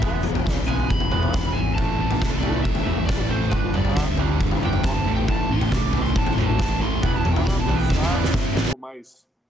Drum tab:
SD |----o-------o---|----o-------o---|----o-------o---|----o-------o---|
T2 |--o-------oo-o--|----------o-----|--o-------oo-o--|----------o-----|
FT |o--o--o--o--o---|o--o--o--o--o---|o--o--o--o--o---|o--o--o--o--o---|
BD |o---o---o---o---|o---o---o---o---|o---o---o---o---|o---o---o---o---|

SD |----o---oo-oo-oo|
T2 |--o-------------|
FT |o--o--o---------|
BD |o---o---o---o---|